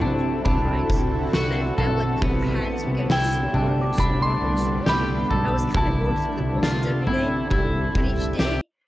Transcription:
Already playing: ambient pad D3 C4 E4 F#4 A4, synth bell A5
0.01 analog synth bass C3, clean electric guitar D4, floor tom
0.45 analog synth bass C2, clean electric guitar D4, glockenspiel B5, kick, floor tom
0.90 analog synth bass C2, kick
1.33 analog synth bass C2, clean electric guitar F#4, snare
1.78 analog synth bass B1, clean electric guitar A4, floor tom
2.22 analog synth bass C2, ambient pad D3 G3 A3 B3 D4, clean electric guitar B3, kick, floor tom
2.87 analog synth bass C2
3.09 analog synth bass C2, clean electric guitar E4, synth bell G5, snare
3.54 analog synth bass C3, clean electric guitar D4, glockenspiel A5, floor tom
3.81 glockenspiel D6
3.98 analog synth bass C2, clean electric guitar D4, synth bell B5, kick, floor tom
4.22 synth bell C6
4.42 analog synth bass C2
4.86 analog synth bass C2, clean electric guitar G4, synth bell B5, snare
5.30 analog synth bass B1, clean electric guitar A4, floor tom
5.74 analog synth bass C2, ambient pad C4 G4 A4 E5, clean electric guitar E4, synth bell A5, kick, floor tom
6.40 analog synth bass C2
6.62 analog synth bass C2, clean electric guitar F4, snare
7.07 analog synth bass C3, clean electric guitar E4, floor tom
7.50 analog synth bass C2, clean electric guitar E4, kick, floor tom
7.95 analog synth bass C2, kick
8.39 analog synth bass C2, clean electric guitar G4, snare

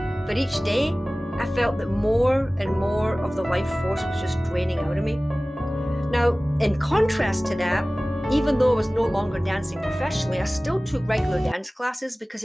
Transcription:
Already playing: grand piano F#3 A3 C#4 D4 E4 F#4 C#5 D5 E5 F#5
0.02 fingered electric bass F#1
0.28 fingered electric bass F#1
0.53 fingered electric bass F#1, grand piano E3 F#3 A3 D4 D5
0.81 fingered electric bass F#1
1.06 grand piano C#4 C#5
1.33 fingered electric bass F#1, grand piano C#4 C#5
1.62 fingered electric bass F#1
1.88 fingered electric bass G#1
2.15 fingered electric bass F#1
2.41 fingered electric bass F#1
2.65 fingered electric bass E1, grand piano F#3 G#3 B3 E4 B4
2.94 fingered electric bass E1
3.18 grand piano D4 D5
3.44 fingered electric bass E1, grand piano E4 E5
3.71 fingered electric bass E1, grand piano E4 E5
3.97 fingered electric bass F#1, grand piano F#3 G#3 E4 F#4 F#5
4.26 fingered electric bass E1
4.53 fingered electric bass E1
4.77 fingered electric bass D2, grand piano D4 D5
5.07 fingered electric bass D2
5.30 grand piano C#4 C#5
5.57 fingered electric bass D2, grand piano D3 B3 C#4 C#5
5.87 fingered electric bass D2
6.13 fingered electric bass E2
6.40 fingered electric bass D2
6.66 fingered electric bass D2
6.91 fingered electric bass F#1, grand piano A3 A4
7.18 fingered electric bass F#1, grand piano F#3 A3 C#4
7.45 grand piano C#4 C#5
7.71 fingered electric bass F#1, grand piano D4 D5
7.98 fingered electric bass F#1, grand piano C#4 C#5
8.24 fingered electric bass G#1, grand piano A3 A4
8.53 fingered electric bass F#1
8.79 fingered electric bass F#1
9.03 fingered electric bass F#1, grand piano E3 F#3 C#4 C#5
9.32 fingered electric bass F#1
9.76 grand piano E5
9.83 fingered electric bass F#1, grand piano D#4 D#5
10.11 fingered electric bass B1, grand piano D#3 G#3 C#4
10.38 fingered electric bass C#2
10.65 fingered electric bass B1
10.91 fingered electric bass B1
11.17 fingered electric bass D2, string section D3 F#3 A3 F#4, grand piano F#3 A3 D4 F#4 F#5, kick, closed hi-hat, crash
11.45 fingered electric bass D2, closed hi-hat

